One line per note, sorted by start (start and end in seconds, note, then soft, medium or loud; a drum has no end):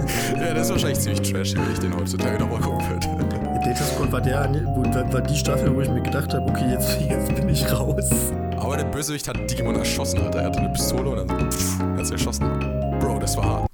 0.00 0.12 C#3 medium
0.00 0.37 C4 medium
0.00 0.37 C#4 medium
0.00 0.37 F4 medium
0.00 0.38 G#4 medium
0.00 0.16 G5 medium
0.14 0.72 A#2 medium
0.14 0.53 C#3 medium
0.14 0.58 F5 medium
0.14 high conga soft
0.34 high bongo medium
0.34 high conga soft
0.34 claves medium
0.54 0.94 A#2 medium
0.54 0.92 A#3 medium
0.54 0.92 C#4 medium
0.54 0.92 F4 medium
0.54 0.92 G#4 medium
0.54 0.94 C#5 medium
0.54 high bongo soft
0.54 high conga soft
0.75 1.72 G2 medium
0.75 high bongo medium
0.75 low bongo medium
0.75 high conga medium
0.75 claves medium
0.95 1.54 G2 medium
0.95 1.55 C5 medium
0.95 high bongo soft
0.95 high conga medium
1.06 1.17 C4 medium
1.06 1.17 C#4 medium
1.06 1.17 F4 medium
1.06 1.17 G#4 medium
1.15 high bongo medium
1.15 high conga soft
1.36 high bongo soft
1.36 high conga soft
1.57 1.99 A#3 medium
1.57 1.99 D4 medium
1.57 1.99 F4 medium
1.57 1.99 A4 medium
1.57 high bongo medium
1.57 high conga medium
1.57 claves medium
1.77 2.35 F#2 medium
1.77 high bongo soft
1.77 high conga soft
1.98 high bongo medium
1.98 high conga soft
2.19 2.55 A#3 medium
2.19 2.55 D#4 medium
2.19 2.55 E4 medium
2.19 2.55 G#4 loud
2.19 high bongo medium
2.19 high conga soft
2.19 claves medium
2.39 3.36 F2 medium
2.39 low bongo medium
2.39 high conga medium
2.59 2.99 F3 medium
2.59 2.99 G#5 loud
2.59 low bongo medium
2.59 high conga medium
2.71 2.81 A#3 medium
2.71 2.81 D#4 medium
2.71 2.81 E4 medium
2.71 2.81 A#4 medium
2.80 high bongo medium
2.80 claves medium
3.01 3.39 D#3 medium
3.01 3.44 G5 loud
3.01 high bongo soft
3.01 high conga soft
3.21 3.62 G#3 medium
3.21 3.62 C4 medium
3.21 3.62 D#4 medium
3.21 3.62 G4 medium
3.21 high bongo medium
3.21 high conga medium
3.41 3.99 D2 medium
3.41 3.73 D3 medium
3.41 high conga soft
3.45 3.78 F#5 medium
3.62 high bongo medium
3.62 high conga soft
3.62 claves medium
3.74 3.82 B2 medium
3.74 3.84 D5 medium
3.82 4.14 C3 medium
3.82 4.19 A3 medium
3.82 4.19 C4 medium
3.82 4.19 E4 medium
3.82 4.19 F#4 medium
3.82 4.19 E5 medium
3.82 high bongo soft
3.82 high conga soft
4.03 4.99 G1 medium
4.03 high bongo medium
4.03 low bongo medium
4.03 high conga medium
4.03 claves medium
4.16 4.22 D3 medium
4.16 4.25 F#5 medium
4.23 4.61 C#3 medium
4.23 4.63 G5 medium
4.23 high bongo soft
4.23 high conga medium
4.33 4.44 A3 medium
4.33 4.44 C4 medium
4.33 4.44 E4 medium
4.33 4.44 A4 medium
4.44 high bongo medium
4.44 high conga soft
4.63 5.02 C#3 medium
4.63 5.03 F5 medium
4.63 high bongo soft
4.63 high conga soft
4.84 5.25 A#3 medium
4.84 5.25 C#4 medium
4.84 5.25 F4 medium
4.84 5.25 G4 medium
4.84 high bongo medium
4.84 high conga medium
4.84 claves medium
5.05 5.63 C2 medium
5.05 5.43 C3 medium
5.05 5.45 E5 medium
5.05 high bongo soft
5.05 high conga soft
5.25 high bongo medium
5.25 high conga soft
5.45 5.84 G2 medium
5.45 5.82 A#3 medium
5.45 5.82 C4 medium
5.45 5.82 E4 medium
5.45 5.82 G4 medium
5.45 5.88 C5 medium
5.45 high bongo soft
5.45 high conga soft
5.45 claves medium
5.66 6.63 F2 medium
5.66 high bongo medium
5.66 low bongo medium
5.66 high conga medium
5.84 6.24 D#3 medium
5.84 6.26 G5 medium
5.84 high conga medium
5.97 6.08 A#3 medium
5.97 6.07 C4 medium
5.97 6.07 E4 medium
5.97 6.08 G4 medium
6.07 high bongo medium
6.07 claves medium
6.26 6.65 C3 medium
6.26 6.71 F5 medium
6.26 high bongo soft
6.26 high conga soft
6.48 6.91 G#3 medium
6.48 6.91 C4 medium
6.48 6.91 D#4 medium
6.48 6.91 G4 medium
6.48 high bongo medium
6.48 high conga medium
6.68 7.26 C2 medium
6.68 7.00 C3 medium
6.68 7.04 D#5 medium
6.68 high conga soft
6.88 high bongo medium
6.88 high conga soft
6.88 claves medium
7.02 7.08 G#2 medium
7.02 7.10 C5 medium
7.08 7.47 G#2 medium
7.08 7.46 C3 medium
7.08 7.46 G#3 medium
7.08 7.45 D#4 medium
7.08 7.46 G4 medium
7.08 7.49 C#5 medium
7.08 high bongo soft
7.08 high conga soft
7.29 8.26 C2 medium
7.29 high bongo medium
7.29 low bongo medium
7.29 high conga medium
7.29 claves medium
7.50 8.08 C3 medium
7.50 8.09 D#5 medium
7.50 high bongo soft
7.50 high conga medium
7.60 7.71 G#3 medium
7.60 7.71 C4 medium
7.60 7.71 D#4 medium
7.60 7.71 G4 medium
7.70 high bongo medium
7.70 high conga soft
7.91 high bongo soft
7.91 high conga soft
8.11 8.52 A#3 medium
8.11 8.52 C4 medium
8.11 8.53 D#4 medium
8.11 8.53 F#4 loud
8.11 high bongo medium
8.11 high conga medium
8.11 claves medium
8.32 8.89 F2 medium
8.32 8.90 C3 medium
8.32 8.90 F5 medium
8.32 high bongo soft
8.32 high conga soft
8.52 high bongo medium
8.52 high conga soft
8.72 8.94 A3 medium
8.72 8.94 C4 medium
8.72 8.94 D#4 medium
8.72 8.94 G4 medium
8.72 high bongo soft
8.72 high conga soft
8.72 claves medium
9.34 9.92 A#1 loud
9.34 9.46 G#2 medium
9.34 9.46 C5 medium
9.34 high bongo medium
9.34 high conga soft
9.34 claves medium
9.55 10.13 A#2 medium
9.55 10.13 C#5 medium
9.55 high bongo soft
9.55 high conga soft
9.65 10.01 A#3 medium
9.65 10.01 C#4 medium
9.65 10.01 D#4 medium
9.65 10.01 G#4 medium
9.75 high bongo medium
9.75 high conga medium
9.96 10.53 F2 loud
9.96 high bongo soft
9.96 high conga soft
10.16 10.29 C3 medium
10.16 10.59 C4 medium
10.16 10.59 C#4 medium
10.16 10.60 D#4 medium
10.16 10.60 G#4 medium
10.16 10.31 D#5 medium
10.16 high bongo medium
10.16 high conga soft
10.16 low conga medium
10.16 claves medium
10.29 10.36 C3 medium
10.29 10.38 D#5 medium
10.37 10.75 C#3 medium
10.37 10.75 F5 loud
10.37 high bongo soft
10.37 high conga soft
10.57 11.53 B1 medium
10.57 high bongo medium
10.57 low bongo medium
10.57 high conga medium
10.57 claves medium
10.77 11.16 A2 medium
10.77 10.99 C4 medium
10.77 10.99 C#4 medium
10.77 10.99 D#4 medium
10.77 10.99 G#4 medium
10.77 11.17 C#5 medium
10.98 high bongo medium
10.98 high conga soft
11.20 high conga soft
11.29 11.64 C#4 medium
11.29 11.65 D#4 medium
11.29 11.65 F#4 medium
11.29 11.65 A4 loud
11.39 high bongo medium
11.39 high conga medium
11.39 claves medium
11.59 11.97 F#2 loud
11.59 high bongo soft
11.59 high conga soft
11.79 12.22 C#4 medium
11.79 12.23 D#4 medium
11.79 12.23 F#4 medium
11.79 12.23 A4 medium
11.79 high bongo medium
11.79 high conga soft
12.00 12.19 D#2 medium
12.00 high bongo soft
12.00 high conga soft
12.00 claves medium
12.21 13.17 C#2 medium
12.21 high bongo medium
12.21 low bongo medium
12.21 high conga medium
12.41 12.61 C#4 medium
12.41 12.61 D#4 medium
12.41 12.61 F#4 medium
12.41 12.61 A4 loud
12.41 high bongo soft
12.41 high conga medium
12.61 12.81 C3 medium
12.61 12.83 D#5 medium
12.61 high bongo medium
12.61 high conga soft
12.61 claves medium
12.82 13.39 C#3 medium
12.82 13.39 F5 medium
12.82 high bongo soft
12.82 high conga soft
12.92 13.28 C4 medium
12.92 13.28 D#4 medium
12.92 13.28 F4 medium
12.92 13.28 G#4 medium
13.02 high bongo medium
13.02 high conga medium
13.23 13.67 G#1 loud
13.23 high bongo soft
13.23 high conga soft
13.42 13.55 D#3 medium
13.42 13.67 C4 medium
13.42 13.67 D#4 medium
13.42 13.67 F4 medium
13.42 13.67 G#4 medium
13.42 13.53 G5 loud
13.42 high bongo medium
13.42 high conga soft
13.42 low conga medium
13.42 claves medium
13.55 13.61 D#3 medium
13.55 13.63 G5 medium
13.60 13.67 F3 medium
13.60 13.67 G#5 loud
13.60 high conga soft
13.60 low conga medium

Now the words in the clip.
ja, das ist wahrscheinlich ziemlich trashy, wenn ich den heutzutage nochmal gucken würde. Ja, Data Squad war der, wo, war die Staffel, wo ich mir gedacht habe, okay, jetzt, jetzt bin ich raus. Aber der Bösewicht hat Digimon erschossen, Alter. Er hatte eine Pistole und dann so, pff, er hat's erschossen, Mann. Bro, das war hart.